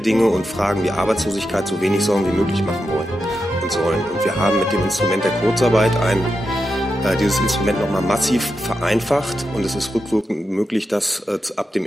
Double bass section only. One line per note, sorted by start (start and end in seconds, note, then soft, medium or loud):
0.10 0.18 C2 medium
0.32 0.40 D#2 medium
0.53 0.64 F1 medium
0.64 0.96 G1 medium
0.96 1.04 G#1 medium
1.17 1.25 D#2 medium
1.39 1.49 E1 medium
1.60 1.81 G1 medium
1.82 2.13 G#1 medium
2.25 2.45 E1 medium
2.46 2.67 G1 medium
2.67 2.71 F1 medium
2.88 2.93 F1 medium
3.09 3.14 F1 medium
3.30 3.35 F1 medium
3.51 3.56 F1 medium
3.73 3.77 F1 medium
3.93 3.98 G#1 medium
4.14 4.18 G#1 medium
4.36 4.40 G#1 medium
4.57 4.61 G#1 medium
4.78 4.82 G#1 medium
4.99 5.03 G#1 medium
5.20 6.43 A#1 medium
6.46 7.74 C2 medium
7.74 8.56 D2 medium
8.60 9.03 A#1 medium
9.03 10.15 C2 medium